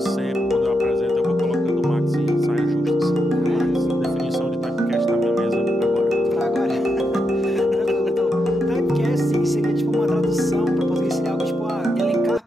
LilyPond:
\new Staff \with { instrumentName = "Kalimba" } { \time 12/8 \key g \dorian \tempo 4. = 136 << { e''8 r8 g'4 bes'4. bes'4 a'4 f'8~ | f'8 r8 d'4 f'4. bes'4 a'4 f'8~ | f'8 c''8 c''4 e''4. e''4 d''4 bes'8~ | bes'8 g'8 g'4 bes'4. f''4 e''4 c''8~ |
c''8 g'8 g'4 bes'4. bes'4 a'4 f'8~ | f'8 d'8 d'4. r4 bes'4 a'4 f'8~ | f'8 c''8 c''4 e''4. e''4 d''4 bes'8 | } \\ { g4 r8 bes'4 g'8 r4 f4 c'4 | d4 r8 f'4 d'8 r4 f4 c'4 | c'4 r8 e''4 c''8 r4 bes4 f'4 | g4 r8 bes'4 g'8 r4 c'4 g'4 |
g4 r8 bes'4 g'8 r4 f4 c'4 | d4 r8 f'4 d'8 r4 f4 c'4 | c'4 r8 e''4 c''8 r4 bes4 f'4 | } >> }